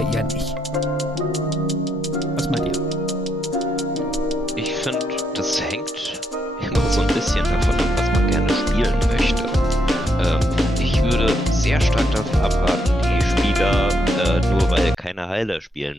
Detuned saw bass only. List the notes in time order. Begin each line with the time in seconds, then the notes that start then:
6.75 G1
7.28 D1
7.98 A#1
8.15 G1
8.67 D1
9.54 D1
10.07 A1
10.77 F1
10.94 D1
11.46 A1
12.33 D#1
12.86 A#1
13.55 F#1
13.73 D#1
14.25 A#1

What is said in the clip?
eher nicht? Was meint ihr? Ich finde, das hängt immer so ein bisschen davon ab, was man gerne spielen möchte. Ähm, ich würde sehr stark davon abraten, die Spieler, äh, nur weil keiner Heiler spielen